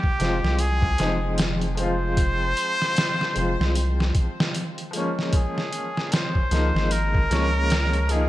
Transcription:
Already playing: G4
0.03 kick
0.19 F1 F3 G#3 C4 F4, snare, closed hi-hat
0.43 C2, snare
0.59 G#4, closed hi-hat
0.82 kick
0.98 F1 F3 G#3 C4 D#4, snare, closed hi-hat
1.38 snare, closed hi-hat
1.61 closed hi-hat
1.75 F3 G#3 C4 C5, closed hi-hat
1.81 F4
2.17 kick, closed hi-hat
2.57 closed hi-hat
2.82 snare
2.97 snare, closed hi-hat
3.21 snare
3.33 F1 F3 G#3 C4, closed hi-hat
3.39 F4
3.60 C2, snare
3.75 closed hi-hat
4.00 snare
4.15 kick, closed hi-hat
4.40 snare
4.55 closed hi-hat
4.78 closed hi-hat
4.91 F3 G#3, closed hi-hat
4.95 A#3 C#4
5.19 snare
5.33 G#4, kick, closed hi-hat
5.58 snare
5.72 closed hi-hat
5.97 snare
6.12 C5, snare, closed hi-hat
6.35 kick
6.51 C#2 F3 G#3 A#3 D#4, snare, closed hi-hat
6.74 G#1, snare
6.91 A#4, closed hi-hat
7.14 kick
7.30 C#2 F3 G#3 A#3 C#4, snare, closed hi-hat
7.70 snare, closed hi-hat
7.93 closed hi-hat
8.07 F3 G#3 A#3, closed hi-hat
8.11 D#4 G#4

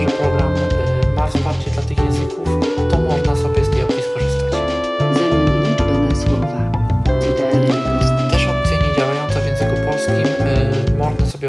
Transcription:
Already playing: D4 D#4 G4 A4 C5
0.08 snare
0.22 F1 D4 D#4 G4 A4, closed hi-hat
0.39 F2, kick, closed hi-hat
0.55 snare, closed hi-hat
0.70 F1, kick, closed hi-hat
0.87 closed hi-hat
1.03 G1, kick, closed hi-hat
1.18 kick, closed hi-hat
1.35 F1, snare
1.50 snare, closed hi-hat
1.66 D#1, open hi-hat
1.82 closed hi-hat
1.97 E1 D4 F#4 G4 A4, kick, closed hi-hat
2.14 snare, closed hi-hat
2.30 closed hi-hat
2.45 E2 D4 F#4 G4 B4, closed hi-hat
2.62 B4, snare
2.77 E1 D4 F#4 G4 A4, closed hi-hat
2.93 E2, kick, closed hi-hat
3.09 snare, closed hi-hat
3.24 E1 A4, kick, closed hi-hat
3.40 closed hi-hat
3.57 G1, kick, closed hi-hat
3.73 kick, snare, closed hi-hat
3.89 B4, snare
4.04 closed hi-hat
4.20 C#2, open hi-hat
4.36 closed hi-hat
4.51 D2 C4 E4 F4 A4 D5, closed hi-hat
4.68 snare, closed hi-hat
4.84 closed hi-hat
4.99 D3 C4 E4 F4 A4, closed hi-hat
5.16 snare
5.30 D2 C4 E4 F4 A4, closed hi-hat
5.47 D3, kick, closed hi-hat
5.63 snare, closed hi-hat
5.78 G1 B3 D4 F4 A4, kick, closed hi-hat
5.94 A1, closed hi-hat
6.10 G1 D5, kick, closed hi-hat
6.27 A1, kick, snare, closed hi-hat
6.42 F5, high tom
6.59 A1
6.74 A#1 A5, mid tom
6.90 B1, floor tom
7.05 C2 B2 D4 E4 G4, kick, closed hi-hat
7.09 C5
7.21 snare, closed hi-hat
7.37 closed hi-hat
7.52 C3 B3 D4 E4 G4, closed hi-hat
7.70 E5, snare
7.84 C2 B3 D4 E4 G4, closed hi-hat
8.01 C3, kick, closed hi-hat
8.17 snare, closed hi-hat
8.33 C2 D5, kick, closed hi-hat
8.49 closed hi-hat
8.65 E2, kick, closed hi-hat
8.81 kick, snare, closed hi-hat
8.98 snare
9.12 snare, closed hi-hat
9.28 G#1 C#5, open hi-hat
9.44 closed hi-hat
9.60 A1 A3 C#4 F4 G4, closed hi-hat
9.76 closed hi-hat
9.92 closed hi-hat
10.07 A2 C4 C#4 F4 G4, closed hi-hat
10.25 snare
10.39 A1 A3 C#4 F4 G4, closed hi-hat
10.56 A2, kick, closed hi-hat
10.72 snare, closed hi-hat
10.87 A1, kick, closed hi-hat
11.03 closed hi-hat
11.19 A#1, kick, closed hi-hat

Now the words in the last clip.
że program y, ma wsparcie dla tych języków, to można sobie z tej opcji skorzystać. Zamień liczby na słowa. CTRL Też opcja nie działająca w języku polskim. y, można sobie